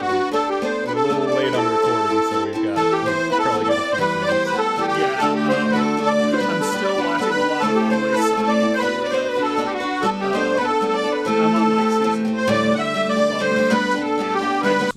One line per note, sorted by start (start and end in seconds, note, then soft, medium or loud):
0.01 0.29 F#4 medium
0.09 0.32 D4 soft
0.09 0.32 F#4 soft
0.09 0.31 B4 soft
0.31 0.61 B3 medium
0.31 0.62 D4 medium
0.31 0.64 G4 medium
0.31 0.50 A4 medium
0.31 0.64 A4 medium
0.49 0.63 G4 medium
0.62 0.86 B3 medium
0.62 0.86 D4 medium
0.62 0.87 G4 soft
0.62 0.84 A4 medium
0.62 0.85 C5 medium
0.85 1.09 D4 soft
0.85 1.11 G4 soft
0.85 1.09 A4 soft
0.85 0.93 B4 medium
0.95 1.18 A4 medium
1.10 1.32 B3 medium
1.10 1.32 D4 soft
1.10 1.33 G4 soft
1.10 1.31 A4 medium
1.19 1.25 A4 medium
1.26 1.42 D5 medium
1.32 1.54 D4 soft
1.32 1.54 G4 soft
1.32 1.54 A4 medium
1.43 1.55 B4 medium
1.53 1.83 C4 medium
1.53 1.84 E4 medium
1.53 1.84 G4 medium
1.53 1.86 A4 medium
1.57 2.43 A4 medium
1.83 2.08 C4 soft
1.83 2.08 E4 medium
1.83 2.08 G4 medium
1.83 2.06 A4 soft
2.08 2.30 C4 soft
2.08 2.31 E4 soft
2.08 2.32 G4 soft
2.08 2.32 A4 soft
2.31 2.54 C4 medium
2.31 2.54 E4 medium
2.31 2.53 G4 medium
2.31 2.52 A4 medium
2.53 2.76 C4 soft
2.53 2.77 E4 medium
2.53 2.76 G4 soft
2.53 2.76 A4 soft
2.75 3.06 E3 medium
2.75 3.07 B3 medium
2.75 3.07 C4 medium
2.75 2.94 A4 medium
2.75 2.93 A4 medium
2.80 3.09 E4 medium
2.92 3.07 G4 medium
2.92 3.09 G4 medium
3.06 3.30 E3 medium
3.06 3.31 B3 medium
3.06 3.30 C4 medium
3.06 3.28 C5 medium
3.06 3.34 C5 medium
3.10 3.29 E4 medium
3.30 3.53 B3 soft
3.30 3.54 C4 soft
3.30 3.54 E4 medium
3.30 3.38 B4 medium
3.30 3.40 B4 medium
3.38 3.61 A4 medium
3.52 3.75 E3 soft
3.52 3.76 B3 medium
3.52 3.76 C4 medium
3.52 3.74 E4 soft
3.63 3.68 A4 medium
3.69 3.93 D5 medium
3.69 3.90 D5 medium
3.75 3.99 C4 soft
3.75 3.97 E4 soft
3.79 3.99 B3 soft
3.92 3.98 C5 medium
3.92 3.99 C5 medium
3.98 4.26 E3 medium
3.98 4.28 G3 medium
3.98 4.30 B3 medium
3.98 4.30 G4 medium
3.98 4.24 B4 medium
3.98 4.23 B4 medium
4.22 4.31 D5 medium
4.22 4.29 D5 medium
4.27 4.51 E3 soft
4.27 4.52 G3 medium
4.27 4.53 B3 medium
4.27 4.43 C5 medium
4.27 4.61 C5 medium
4.31 4.51 G4 medium
4.45 4.59 B4 medium
4.52 4.76 G3 soft
4.52 4.77 B3 soft
4.52 4.76 G4 soft
4.58 4.83 A4 medium
4.58 4.84 A4 medium
4.76 4.98 E3 soft
4.76 4.98 G3 medium
4.76 4.99 B3 medium
4.76 4.97 G4 medium
4.80 4.86 G4 medium
4.80 4.88 G4 medium
4.88 5.20 G4 loud
4.88 5.20 G4 medium
4.99 5.21 G3 soft
4.99 5.21 B3 soft
4.99 5.20 G4 soft
5.17 5.50 D3 medium
5.17 5.50 A3 medium
5.17 5.34 A4 medium
5.17 5.36 A4 medium
5.22 5.52 D4 medium
5.22 5.52 F#4 medium
5.35 5.48 G4 medium
5.35 5.52 G4 medium
5.49 5.73 D3 medium
5.49 5.74 A3 medium
5.49 5.74 D4 medium
5.49 5.71 C5 medium
5.49 5.75 C5 medium
5.53 5.72 F#4 medium
5.71 5.97 F#4 soft
5.71 5.79 B4 medium
5.71 5.83 B4 medium
5.75 5.96 D3 soft
5.75 5.97 A3 soft
5.75 5.97 D4 soft
5.75 5.99 A4 medium
5.81 6.03 A4 medium
5.97 6.19 D3 soft
5.97 6.20 A3 medium
5.97 6.20 D4 medium
5.97 6.18 F#4 soft
5.97 6.09 A4 medium
6.04 6.13 A4 medium
6.04 6.30 D5 loud
6.11 6.35 D5 medium
6.19 6.40 D3 soft
6.19 6.40 A3 soft
6.19 6.41 D4 soft
6.19 6.41 F#4 medium
6.32 6.40 C5 medium
6.32 6.43 C5 medium
6.37 6.71 G3 medium
6.37 6.63 B4 medium
6.41 6.71 B3 medium
6.41 6.72 D4 medium
6.41 6.72 G4 medium
6.41 6.71 B4 medium
6.61 6.70 A4 medium
6.68 6.95 G3 soft
6.68 6.87 B4 medium
6.72 6.95 B3 medium
6.72 6.96 D4 medium
6.72 6.94 G4 medium
6.72 6.91 B4 medium
6.84 7.00 D5 medium
6.89 7.03 D5 medium
6.95 7.18 B3 soft
6.95 7.19 D4 soft
6.95 7.18 G4 soft
6.95 7.24 B4 medium
7.02 7.32 B4 medium
7.18 7.40 G3 soft
7.18 7.41 B3 soft
7.18 7.40 D4 medium
7.18 7.39 G4 soft
7.18 7.30 A4 medium
7.30 7.62 B4 loud
7.30 7.64 B4 medium
7.40 7.63 B3 soft
7.40 7.63 D4 soft
7.40 7.62 G4 soft
7.60 7.89 A3 medium
7.60 7.90 C4 medium
7.60 7.78 A4 loud
7.60 7.95 A4 medium
7.64 7.92 E4 medium
7.64 7.92 A4 medium
7.75 7.89 G4 medium
7.90 8.15 A3 soft
7.90 8.15 C4 soft
7.90 8.15 E4 medium
7.90 8.13 A4 medium
7.90 8.15 C5 medium
7.90 8.18 C5 medium
8.12 8.38 A4 soft
8.12 8.20 B4 medium
8.16 8.38 C4 soft
8.16 8.38 E4 soft
8.16 8.40 A4 medium
8.16 8.23 B4 medium
8.23 8.45 A4 medium
8.37 8.60 A3 medium
8.37 8.61 C4 soft
8.37 8.60 E4 medium
8.37 8.59 A4 medium
8.42 8.51 A4 medium
8.46 8.54 A4 medium
8.46 8.75 D5 medium
8.53 8.76 D5 medium
8.60 8.82 C4 soft
8.60 8.83 E4 soft
8.60 8.83 A4 soft
8.74 8.81 C5 medium
8.79 9.11 B3 medium
8.79 9.12 D4 medium
8.79 9.03 B4 medium
8.79 9.08 B4 medium
8.84 9.13 F#4 medium
8.84 9.14 B4 medium
9.03 9.11 D5 medium
9.03 9.15 D5 medium
9.10 9.36 B3 soft
9.10 9.36 D4 medium
9.10 9.35 F#4 medium
9.10 9.34 B4 medium
9.10 9.27 C5 medium
9.10 9.30 C5 medium
9.28 9.43 B4 medium
9.28 9.47 B4 medium
9.35 9.57 D4 soft
9.35 9.58 F#4 soft
9.35 9.59 B4 soft
9.42 9.67 A4 medium
9.42 9.69 A4 medium
9.57 9.81 B3 soft
9.57 9.82 D4 medium
9.57 9.81 F#4 medium
9.57 9.79 B4 medium
9.65 9.73 G4 medium
9.65 9.72 G4 medium
9.73 10.02 F#4 medium
9.73 10.05 F#4 medium
9.80 10.04 D4 soft
9.80 10.04 F#4 soft
9.80 10.03 B4 soft
10.02 10.33 G3 medium
10.02 10.33 B3 medium
10.02 10.34 D4 medium
10.02 10.10 A4 medium
10.02 10.23 A4 medium
10.06 10.36 A4 medium
10.20 10.35 G4 medium
10.20 10.36 G4 medium
10.33 10.58 G3 soft
10.33 10.58 B3 medium
10.33 10.58 D4 medium
10.33 10.56 A4 medium
10.33 10.59 C5 medium
10.57 10.81 B3 soft
10.57 10.81 D4 soft
10.57 10.82 A4 medium
10.57 10.66 B4 medium
10.57 10.65 B4 medium
10.64 10.86 A4 medium
10.81 11.04 G3 soft
10.81 11.04 B3 medium
10.81 11.04 D4 medium
10.81 11.03 A4 medium
10.87 10.95 A4 medium
10.87 10.96 A4 medium
10.94 11.13 D5 medium
11.04 11.25 B3 soft
11.04 11.27 D4 soft
11.04 11.26 A4 medium
11.12 11.25 B4 medium
11.12 11.27 B4 medium
11.25 11.55 E3 medium
11.25 11.59 A3 medium
11.25 11.56 C4 medium
11.25 11.58 G4 medium
11.25 12.14 A4 medium
11.56 11.80 E3 medium
11.56 11.80 A3 medium
11.56 11.81 C4 soft
11.56 11.77 G4 medium
11.78 12.03 A3 soft
11.78 12.03 C4 soft
11.78 12.03 G4 medium
12.02 12.25 E3 medium
12.02 12.25 A3 medium
12.02 12.26 C4 medium
12.02 12.24 G4 medium
12.25 12.48 A3 soft
12.25 12.48 C4 soft
12.25 12.48 G4 medium
12.33 12.49 C5 medium
12.47 12.72 D2 medium
12.47 12.72 A2 medium
12.47 12.72 D3 medium
12.47 12.72 G3 medium
12.47 12.71 A3 medium
12.47 12.70 G4 medium
12.47 12.72 D5 medium
12.47 12.74 D5 medium
12.71 12.93 D3 soft
12.71 12.94 G3 soft
12.71 12.95 A3 soft
12.71 12.95 G4 soft
12.71 12.80 F#5 medium
12.79 13.07 E5 medium
12.79 13.11 E5 medium
12.94 13.17 D3 medium
12.94 13.17 G3 medium
12.94 13.16 A3 medium
12.94 13.15 G4 medium
13.09 13.42 D5 medium
13.09 13.41 D5 medium
13.16 13.38 D3 soft
13.16 13.39 G3 soft
13.16 13.40 A3 soft
13.16 13.39 G4 soft
13.39 13.55 D3 medium
13.39 13.56 G3 medium
13.39 13.57 A3 medium
13.39 13.58 G4 medium
13.39 13.69 C5 medium
13.39 13.72 C5 medium
13.56 13.70 D3 soft
13.56 13.69 G3 soft
13.56 13.71 A3 medium
13.56 13.72 G4 medium
13.70 13.94 G3 medium
13.70 13.95 B3 medium
13.70 13.94 D4 medium
13.70 13.93 G4 medium
13.70 14.03 B4 medium
13.70 14.03 B4 loud
13.94 14.18 B3 soft
13.94 14.19 D4 soft
13.94 14.18 G4 soft
14.01 14.34 A4 medium
14.18 14.40 G3 soft
14.18 14.41 B3 soft
14.18 14.40 D4 medium
14.18 14.38 G4 medium
14.32 14.62 G4 medium
14.32 14.61 G4 medium
14.39 14.63 B3 soft
14.39 14.63 D4 soft
14.39 14.62 G4 soft
14.61 14.78 G3 medium
14.61 14.79 B3 medium
14.61 14.89 B4 medium
14.61 14.91 B4 loud
14.65 14.80 D4 medium
14.65 14.81 G4 medium
14.79 14.91 G3 medium
14.79 14.91 B3 medium
14.79 14.91 D4 medium
14.79 14.91 G4 medium